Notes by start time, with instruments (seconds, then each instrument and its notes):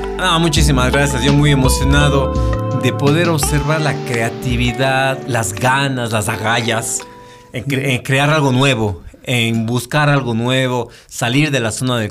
Already playing: 808-style bass G1, tine electric piano G3 B3 D4 A4 F#5, clean electric guitar G4, analog synth pad A4 F#5 B5
0.55 808-style bass C2, tine electric piano G3 A3 C4, analog synth pad A4 E5 A5, kick, closed hi-hat
0.59 tine electric piano E4 A4
0.94 clean electric guitar A4
1.10 cross-stick
1.28 snare, closed hi-hat
1.64 808-style bass C2, clean electric guitar B4, kick, closed hi-hat
1.73 closed hi-hat
1.82 808-style bass D2, kick, closed hi-hat
1.91 closed hi-hat
1.98 tine electric piano F#3 C4 D4, analog synth pad C5 F#5 E6, clean electric guitar C5, closed hi-hat
2.02 tine electric piano E4 A4
2.35 808-style bass A2, kick, closed hi-hat
2.53 cross-stick, closed hi-hat
2.71 closed hi-hat
3.07 snare
3.25 snare
3.41 analog synth pad B2 A3 D5, tine electric piano D3 A3 B3, clean electric guitar A4, kick, closed hi-hat, downlifter
3.45 tine electric piano D4 A4
3.79 clean electric guitar G4
4.14 finger snap, closed hi-hat
4.50 kick, closed hi-hat
4.68 clean electric guitar F#4
4.86 closed hi-hat
5.22 closed hi-hat
5.56 tine electric piano F#3 A3 B3 D4 G#4, finger snap, closed hi-hat
5.66 tine electric piano A4
6.26 analog synth pad A2 C3 G3 B4, tine electric piano G3 B3 C4 E4, clean electric guitar A4
6.32 tine electric piano A4
6.65 clean electric guitar G4
7.00 clean electric guitar B4, finger snap
7.54 clean electric guitar E5
8.06 tine electric piano G3 B3 C4 E4 A4
8.43 finger snap